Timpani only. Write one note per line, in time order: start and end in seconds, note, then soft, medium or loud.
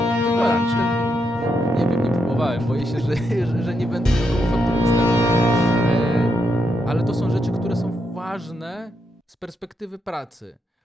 0.00 0.10 A#2 medium
0.11 0.19 A#2 medium
0.20 0.29 A#2 medium
0.30 0.40 A#2 medium
0.51 0.60 A#2 medium
0.62 0.71 A#2 medium
0.72 0.80 A#2 medium
0.81 0.91 A#2 medium
0.92 1.03 A#2 medium
1.04 1.12 A#2 medium
1.14 1.23 A#2 medium
1.24 1.33 A#2 medium
1.34 1.44 A#2 medium
1.46 1.54 A#2 loud
1.55 1.65 A#2 loud
1.66 1.76 A#2 loud
1.77 1.87 A#2 medium
1.88 1.98 A#2 medium
1.99 2.10 A#2 loud
2.11 2.21 A#2 loud
2.23 2.33 A#2 loud
2.34 2.44 A#2 loud
2.45 2.56 A#2 loud
2.57 2.66 A#2 loud
2.67 2.78 A#2 loud
2.79 2.90 A#2 loud
2.92 3.02 A#2 loud
3.04 3.16 A#2 loud
3.17 3.28 A#2 loud
3.29 3.39 A#2 loud
3.41 3.52 A#2 loud
3.54 3.65 A#2 loud
3.67 3.79 A#2 loud
3.80 3.91 A#2 loud
3.92 4.04 A#2 loud
4.06 4.12 A#2 loud
4.12 4.18 A#2 loud
4.18 4.24 A#2 loud
4.24 4.31 A#2 medium
4.31 4.37 A#2 loud
4.37 4.43 A#2 medium
4.44 4.50 A#2 loud
4.50 4.56 A#2 loud
4.56 4.62 A#2 loud
4.62 4.68 A#2 loud
4.68 4.74 A#2 loud
4.74 4.80 A#2 medium
4.80 4.86 A#2 loud
4.86 4.92 A#2 loud
4.92 4.98 A#2 loud
4.98 5.04 A#2 medium
5.04 5.10 A#2 loud
5.10 5.16 A#2 medium
5.16 5.23 A#2 loud
5.23 5.29 A#2 loud
5.29 5.34 A#2 loud
5.34 5.40 A#2 loud
5.40 5.47 A#2 loud
5.47 5.53 A#2 medium
5.53 5.60 A#2 loud
5.60 5.66 A#2 loud
5.66 5.72 A#2 loud
5.72 5.78 A#2 medium
5.79 5.85 A#2 loud
5.85 5.91 A#2 loud
5.91 5.97 A#2 loud
5.97 6.03 A#2 loud
6.03 6.10 A#2 loud
6.10 6.16 A#2 medium
6.16 6.22 A#2 loud
6.23 6.29 A#2 loud
6.29 6.35 A#2 loud
6.35 6.41 A#2 medium
6.42 6.48 A#2 loud
6.48 6.54 A#2 medium
6.54 6.60 A#2 loud
6.60 6.67 A#2 medium
6.67 6.73 A#2 loud
6.73 6.79 A#2 medium
6.79 6.86 A#2 loud
6.86 6.92 A#2 loud
6.92 6.98 A#2 loud
6.98 7.04 A#2 loud
7.04 7.11 A#2 loud
7.11 7.17 A#2 loud
7.17 7.23 A#2 loud
7.23 7.29 A#2 medium
7.29 7.35 A#2 loud
7.35 7.41 A#2 loud
7.41 7.47 A#2 loud
7.47 7.53 A#2 medium
7.54 7.60 A#2 loud
7.60 7.66 A#2 loud
7.67 7.73 A#2 loud
7.73 7.79 A#2 loud
7.79 7.85 A#2 loud